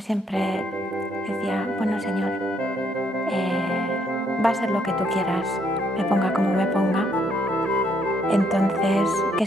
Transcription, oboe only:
0, 0, Header, 1, 2, 480
1, 0, Start_track
1, 0, Key_signature, 0, "major"
1, 0, Tempo, 371978
1, 445, Time_signature, 6, 3, 24, 8
1, 4759, Tempo, 381922
1, 8599, Tempo, 368777
1, 12045, End_track
2, 0, Start_track
2, 0, Title_t, "Oboe"
2, 0, Program_c, 0, 68
2, 436, Note_on_c, 0, 72, 35
2, 679, Note_off_c, 0, 72, 0
2, 698, Note_on_c, 0, 72, 28
2, 918, Note_off_c, 0, 72, 0
2, 926, Note_on_c, 0, 72, 28
2, 1167, Note_off_c, 0, 72, 0
2, 1196, Note_on_c, 0, 72, 28
2, 1423, Note_off_c, 0, 72, 0
2, 1436, Note_on_c, 0, 72, 27
2, 1662, Note_off_c, 0, 72, 0
2, 1682, Note_on_c, 0, 72, 30
2, 1900, Note_off_c, 0, 72, 0
2, 1908, Note_on_c, 0, 71, 36
2, 2140, Note_off_c, 0, 71, 0
2, 2152, Note_on_c, 0, 71, 29
2, 2382, Note_off_c, 0, 71, 0
2, 2398, Note_on_c, 0, 71, 31
2, 2617, Note_off_c, 0, 71, 0
2, 2625, Note_on_c, 0, 71, 32
2, 2845, Note_off_c, 0, 71, 0
2, 2853, Note_on_c, 0, 71, 33
2, 3087, Note_off_c, 0, 71, 0
2, 3092, Note_on_c, 0, 71, 37
2, 3325, Note_off_c, 0, 71, 0
2, 3338, Note_on_c, 0, 72, 44
2, 3565, Note_off_c, 0, 72, 0
2, 3573, Note_on_c, 0, 72, 37
2, 3800, Note_off_c, 0, 72, 0
2, 3805, Note_on_c, 0, 72, 39
2, 4035, Note_off_c, 0, 72, 0
2, 4045, Note_on_c, 0, 72, 40
2, 4266, Note_off_c, 0, 72, 0
2, 4273, Note_on_c, 0, 72, 39
2, 4510, Note_off_c, 0, 72, 0
2, 4517, Note_on_c, 0, 72, 43
2, 4754, Note_off_c, 0, 72, 0
2, 4762, Note_on_c, 0, 72, 51
2, 4993, Note_off_c, 0, 72, 0
2, 5010, Note_on_c, 0, 72, 40
2, 5238, Note_off_c, 0, 72, 0
2, 5252, Note_on_c, 0, 72, 38
2, 5484, Note_off_c, 0, 72, 0
2, 5490, Note_on_c, 0, 72, 41
2, 5717, Note_off_c, 0, 72, 0
2, 5724, Note_on_c, 0, 72, 37
2, 5974, Note_off_c, 0, 72, 0
2, 5984, Note_on_c, 0, 72, 34
2, 6225, Note_off_c, 0, 72, 0
2, 6247, Note_on_c, 0, 76, 37
2, 6477, Note_on_c, 0, 72, 33
2, 6496, Note_off_c, 0, 76, 0
2, 6699, Note_on_c, 0, 76, 32
2, 6718, Note_off_c, 0, 72, 0
2, 6935, Note_on_c, 0, 72, 35
2, 6953, Note_off_c, 0, 76, 0
2, 7151, Note_off_c, 0, 72, 0
2, 7158, Note_on_c, 0, 76, 31
2, 7404, Note_on_c, 0, 72, 35
2, 7422, Note_off_c, 0, 76, 0
2, 7633, Note_off_c, 0, 72, 0
2, 7640, Note_on_c, 0, 74, 39
2, 7882, Note_on_c, 0, 71, 36
2, 7900, Note_off_c, 0, 74, 0
2, 8109, Note_on_c, 0, 74, 36
2, 8128, Note_off_c, 0, 71, 0
2, 8352, Note_on_c, 0, 71, 35
2, 8371, Note_off_c, 0, 74, 0
2, 8594, Note_off_c, 0, 71, 0
2, 8600, Note_on_c, 0, 74, 35
2, 8841, Note_on_c, 0, 71, 36
2, 8860, Note_off_c, 0, 74, 0
2, 9084, Note_off_c, 0, 71, 0
2, 9101, Note_on_c, 0, 76, 45
2, 9335, Note_on_c, 0, 72, 40
2, 9354, Note_off_c, 0, 76, 0
2, 9557, Note_on_c, 0, 76, 40
2, 9577, Note_off_c, 0, 72, 0
2, 9787, Note_on_c, 0, 72, 42
2, 9807, Note_off_c, 0, 76, 0
2, 10018, Note_off_c, 0, 72, 0
2, 10026, Note_on_c, 0, 76, 39
2, 10267, Note_on_c, 0, 72, 44
2, 10287, Note_off_c, 0, 76, 0
2, 10512, Note_off_c, 0, 72, 0
2, 10520, Note_on_c, 0, 76, 52
2, 10763, Note_on_c, 0, 72, 44
2, 10783, Note_off_c, 0, 76, 0
2, 11003, Note_on_c, 0, 76, 42
2, 11022, Note_off_c, 0, 72, 0
2, 11233, Note_on_c, 0, 72, 42
2, 11253, Note_off_c, 0, 76, 0
2, 11475, Note_off_c, 0, 72, 0
2, 11481, Note_on_c, 0, 76, 39
2, 11717, Note_on_c, 0, 72, 43
2, 11736, Note_off_c, 0, 76, 0
2, 11952, Note_off_c, 0, 72, 0
2, 11960, Note_on_c, 0, 74, 51
2, 12045, Note_off_c, 0, 74, 0
2, 12045, End_track
0, 0, End_of_file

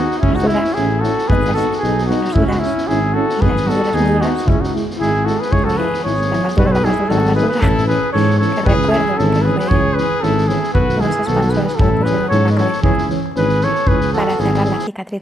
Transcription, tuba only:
0, 0, Header, 1, 2, 480
1, 0, Start_track
1, 0, Key_signature, 4, "minor"
1, 0, Tempo, 527241
1, 216, Time_signature, 2, 2, 24, 8
1, 7416, Tempo, 518583
1, 13641, End_track
2, 0, Start_track
2, 0, Title_t, "Tuba"
2, 0, Program_c, 0, 58
2, 208, Note_on_c, 0, 37, 95
2, 475, Note_off_c, 0, 37, 0
2, 703, Note_on_c, 0, 33, 97
2, 966, Note_off_c, 0, 33, 0
2, 1180, Note_on_c, 0, 32, 78
2, 1444, Note_off_c, 0, 32, 0
2, 1666, Note_on_c, 0, 35, 92
2, 1929, Note_off_c, 0, 35, 0
2, 2146, Note_on_c, 0, 37, 74
2, 2409, Note_off_c, 0, 37, 0
2, 2627, Note_on_c, 0, 32, 89
2, 2890, Note_off_c, 0, 32, 0
2, 3113, Note_on_c, 0, 32, 72
2, 3375, Note_off_c, 0, 32, 0
2, 3583, Note_on_c, 0, 39, 92
2, 3848, Note_off_c, 0, 39, 0
2, 4059, Note_on_c, 0, 37, 78
2, 4324, Note_off_c, 0, 37, 0
2, 4552, Note_on_c, 0, 32, 81
2, 4814, Note_off_c, 0, 32, 0
2, 5029, Note_on_c, 0, 37, 81
2, 5292, Note_off_c, 0, 37, 0
2, 5511, Note_on_c, 0, 32, 85
2, 5773, Note_off_c, 0, 32, 0
2, 5981, Note_on_c, 0, 35, 89
2, 6245, Note_off_c, 0, 35, 0
2, 6467, Note_on_c, 0, 32, 90
2, 6729, Note_off_c, 0, 32, 0
2, 6932, Note_on_c, 0, 33, 78
2, 7197, Note_off_c, 0, 33, 0
2, 7419, Note_on_c, 0, 44, 92
2, 7685, Note_off_c, 0, 44, 0
2, 7901, Note_on_c, 0, 37, 84
2, 8167, Note_off_c, 0, 37, 0
2, 8382, Note_on_c, 0, 32, 111
2, 8649, Note_off_c, 0, 32, 0
2, 8866, Note_on_c, 0, 37, 91
2, 9132, Note_off_c, 0, 37, 0
2, 9350, Note_on_c, 0, 32, 105
2, 9616, Note_off_c, 0, 32, 0
2, 9836, Note_on_c, 0, 35, 81
2, 10100, Note_off_c, 0, 35, 0
2, 10315, Note_on_c, 0, 35, 92
2, 10579, Note_off_c, 0, 35, 0
2, 10793, Note_on_c, 0, 33, 82
2, 11057, Note_off_c, 0, 33, 0
2, 11273, Note_on_c, 0, 44, 101
2, 11536, Note_off_c, 0, 44, 0
2, 11758, Note_on_c, 0, 37, 76
2, 12019, Note_off_c, 0, 37, 0
2, 12240, Note_on_c, 0, 32, 108
2, 12499, Note_off_c, 0, 32, 0
2, 12711, Note_on_c, 0, 37, 85
2, 12972, Note_off_c, 0, 37, 0
2, 13194, Note_on_c, 0, 32, 95
2, 13452, Note_off_c, 0, 32, 0
2, 13641, End_track
0, 0, End_of_file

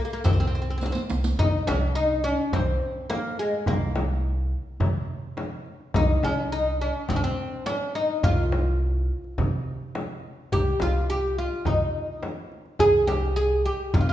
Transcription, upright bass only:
0, 0, Header, 1, 2, 480
1, 0, Start_track
1, 0, Tempo, 570342
1, 1172, Time_signature, 4, 2, 24, 8
1, 11888, End_track
2, 0, Start_track
2, 0, Title_t, "Upright bass"
2, 0, Program_c, 0, 32
2, 219, Note_on_c, 0, 36, 79
2, 757, Note_off_c, 0, 36, 0
2, 933, Note_on_c, 0, 36, 73
2, 1113, Note_off_c, 0, 36, 0
2, 1178, Note_on_c, 0, 36, 84
2, 1356, Note_off_c, 0, 36, 0
2, 1415, Note_on_c, 0, 36, 73
2, 1954, Note_off_c, 0, 36, 0
2, 2138, Note_on_c, 0, 36, 79
2, 2316, Note_off_c, 0, 36, 0
2, 3089, Note_on_c, 0, 36, 95
2, 3810, Note_off_c, 0, 36, 0
2, 4042, Note_on_c, 0, 48, 89
2, 4765, Note_off_c, 0, 48, 0
2, 5004, Note_on_c, 0, 36, 82
2, 5187, Note_off_c, 0, 36, 0
2, 5244, Note_on_c, 0, 36, 74
2, 5787, Note_off_c, 0, 36, 0
2, 5970, Note_on_c, 0, 36, 80
2, 6150, Note_off_c, 0, 36, 0
2, 6928, Note_on_c, 0, 36, 99
2, 7649, Note_off_c, 0, 36, 0
2, 7893, Note_on_c, 0, 48, 91
2, 8613, Note_off_c, 0, 48, 0
2, 8855, Note_on_c, 0, 36, 80
2, 9034, Note_off_c, 0, 36, 0
2, 9093, Note_on_c, 0, 36, 74
2, 9632, Note_off_c, 0, 36, 0
2, 9814, Note_on_c, 0, 36, 81
2, 9993, Note_off_c, 0, 36, 0
2, 10776, Note_on_c, 0, 36, 91
2, 11495, Note_off_c, 0, 36, 0
2, 11734, Note_on_c, 0, 48, 97
2, 11888, Note_off_c, 0, 48, 0
2, 11888, End_track
0, 0, End_of_file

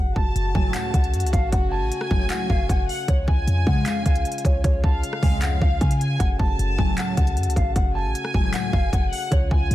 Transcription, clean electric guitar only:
0, 0, Header, 1, 2, 480
1, 0, Start_track
1, 0, Key_signature, 3, "minor"
1, 0, Tempo, 389610
1, 1879, Time_signature, 4, 2, 24, 8
1, 12005, End_track
2, 0, Start_track
2, 0, Title_t, "Clean electric guitar"
2, 0, Program_c, 0, 27
2, 0, Note_on_c, 0, 78, 88
2, 151, Note_off_c, 0, 78, 0
2, 196, Note_on_c, 0, 81, 84
2, 394, Note_off_c, 0, 81, 0
2, 681, Note_on_c, 0, 80, 83
2, 877, Note_off_c, 0, 80, 0
2, 919, Note_on_c, 0, 78, 77
2, 1116, Note_off_c, 0, 78, 0
2, 1155, Note_on_c, 0, 78, 73
2, 1608, Note_off_c, 0, 78, 0
2, 1641, Note_on_c, 0, 77, 87
2, 1837, Note_off_c, 0, 77, 0
2, 1877, Note_on_c, 0, 78, 89
2, 2075, Note_off_c, 0, 78, 0
2, 2114, Note_on_c, 0, 81, 89
2, 2313, Note_off_c, 0, 81, 0
2, 2603, Note_on_c, 0, 80, 78
2, 2798, Note_off_c, 0, 80, 0
2, 2836, Note_on_c, 0, 78, 78
2, 3034, Note_off_c, 0, 78, 0
2, 3077, Note_on_c, 0, 77, 83
2, 3275, Note_off_c, 0, 77, 0
2, 3320, Note_on_c, 0, 78, 87
2, 3770, Note_off_c, 0, 78, 0
2, 3801, Note_on_c, 0, 73, 87
2, 3997, Note_off_c, 0, 73, 0
2, 4040, Note_on_c, 0, 80, 89
2, 4236, Note_off_c, 0, 80, 0
2, 4522, Note_on_c, 0, 78, 79
2, 4718, Note_off_c, 0, 78, 0
2, 4757, Note_on_c, 0, 77, 87
2, 4955, Note_off_c, 0, 77, 0
2, 4997, Note_on_c, 0, 77, 74
2, 5449, Note_off_c, 0, 77, 0
2, 5482, Note_on_c, 0, 73, 78
2, 5678, Note_off_c, 0, 73, 0
2, 5715, Note_on_c, 0, 73, 93
2, 5914, Note_off_c, 0, 73, 0
2, 5961, Note_on_c, 0, 81, 86
2, 6157, Note_off_c, 0, 81, 0
2, 6448, Note_on_c, 0, 80, 74
2, 6641, Note_off_c, 0, 80, 0
2, 6679, Note_on_c, 0, 78, 85
2, 6876, Note_off_c, 0, 78, 0
2, 6921, Note_on_c, 0, 77, 85
2, 7117, Note_off_c, 0, 77, 0
2, 7156, Note_on_c, 0, 80, 90
2, 7608, Note_off_c, 0, 80, 0
2, 7632, Note_on_c, 0, 78, 82
2, 7832, Note_off_c, 0, 78, 0
2, 7875, Note_on_c, 0, 81, 80
2, 8073, Note_off_c, 0, 81, 0
2, 8361, Note_on_c, 0, 80, 84
2, 8557, Note_off_c, 0, 80, 0
2, 8602, Note_on_c, 0, 78, 76
2, 8797, Note_off_c, 0, 78, 0
2, 8838, Note_on_c, 0, 78, 75
2, 9290, Note_off_c, 0, 78, 0
2, 9321, Note_on_c, 0, 77, 86
2, 9517, Note_off_c, 0, 77, 0
2, 9558, Note_on_c, 0, 78, 88
2, 9755, Note_off_c, 0, 78, 0
2, 9796, Note_on_c, 0, 81, 89
2, 9994, Note_off_c, 0, 81, 0
2, 10284, Note_on_c, 0, 80, 80
2, 10479, Note_off_c, 0, 80, 0
2, 10516, Note_on_c, 0, 78, 78
2, 10714, Note_off_c, 0, 78, 0
2, 10755, Note_on_c, 0, 77, 82
2, 10953, Note_off_c, 0, 77, 0
2, 10999, Note_on_c, 0, 78, 86
2, 11450, Note_off_c, 0, 78, 0
2, 11480, Note_on_c, 0, 73, 88
2, 11676, Note_off_c, 0, 73, 0
2, 11720, Note_on_c, 0, 80, 89
2, 11917, Note_off_c, 0, 80, 0
2, 12005, End_track
0, 0, End_of_file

